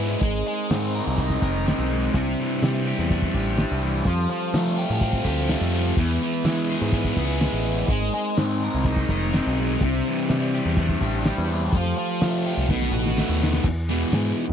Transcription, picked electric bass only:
Already playing: G#2
0.22 G#1
0.71 G#2
1.07 C2
1.42 F1
1.79 B1
2.14 C2
2.62 C3
2.99 E2
3.34 A1
3.72 C2
4.06 F2
4.54 F3
4.90 A2
5.25 D2
5.61 F2
5.97 E2
6.45 E3
6.82 G#2
7.17 C#2
7.53 A1
7.88 G#1
8.38 G#2
8.74 C2
9.09 F1
9.47 B1
9.81 C2
10.30 C3
10.66 E2
11.01 A1
11.38 E2
11.72 F2
12.22 F3
12.57 C2
12.69 B1
12.91 A1
13.29 D#2
13.64 E2
14.12 G#2

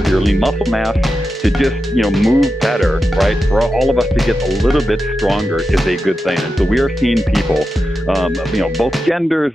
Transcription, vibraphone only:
0.06 F#4
0.26 A4
0.56 B4
0.85 C#5
1.05 B4
1.24 A4
1.44 G#4
1.64 A4
1.85 G#4
2.04 A4
2.23 B4
2.43 A4
2.63 A4
2.83 B4
3.02 A4
3.21 G#4
3.42 A4
3.72 B4
4.00 C#5
4.20 B4
4.40 A4
4.60 G#4
4.80 A4
5.00 G#4
5.19 A4
5.39 B4
5.58 A4
5.79 A4
5.98 G#4
6.38 F#4
6.57 A4
6.87 B4
7.16 C#5
7.36 B4
7.56 A4
7.75 G#4
7.95 A4
8.15 G#4
8.35 A4
8.54 B4
8.74 A4
8.95 A4

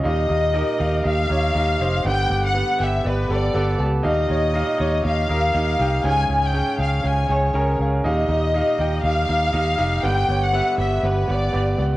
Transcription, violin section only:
0.06 D#5
1.07 F5
2.07 G5
2.46 F#5
2.82 E5
3.07 B4
3.32 D5
4.06 D#5
5.06 F5
6.06 G#5
6.46 G5
6.81 F5
7.06 G#5
7.31 C#5
8.06 D#5
9.06 F5
10.05 G5
10.44 F#5
10.79 E5
11.05 B4
11.30 D5

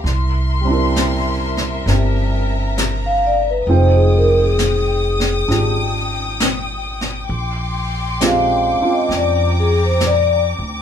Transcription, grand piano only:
0.61 G3 C4
0.67 D4 E4
0.73 A#4
1.88 C4 D4 G4
3.68 G#3 C4 D#4 F4 G5
5.48 D4 F4 G4
8.20 G#3 C4 D4 F4 G4
8.81 C4 D4 F4

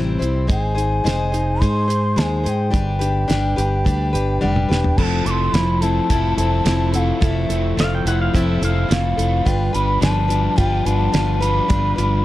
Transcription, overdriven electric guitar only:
5.00 F3
5.27 A3
5.55 F3
5.83 A3
6.11 E4
6.40 C4
6.68 F3
6.96 A3
7.23 F3
7.51 A3
7.78 F3
8.06 A3
8.35 E4
8.63 C4
8.91 F3
9.18 A3
9.45 G2
9.74 G3
10.02 F3
10.29 G3
10.58 G4
10.86 B3
11.14 F3
11.42 G3
11.70 G2
11.99 G3

